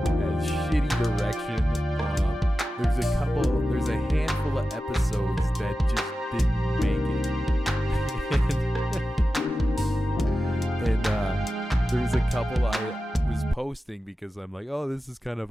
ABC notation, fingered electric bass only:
X:1
M:4/4
L:1/16
Q:"Swing 16ths" 1/4=71
K:Cm
V:1 name="Fingered electric bass" clef=bass
E,,3 z B,,,2 z D,,4 z3 B,,,2 | C,,3 z G,,,2 z B,,,4 z3 B,,,2 | C,,3 z G,,,2 z B,,,4 z3 G,,,2 | F,,,3 z G,,,2 z B,,,4 z3 D,,2 |]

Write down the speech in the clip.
had shitty direction. Um, there's a couple. There's a handful of episodes that just didn't make it, and and uh, there was a couple I was posting because I'm like, oh, this is kind of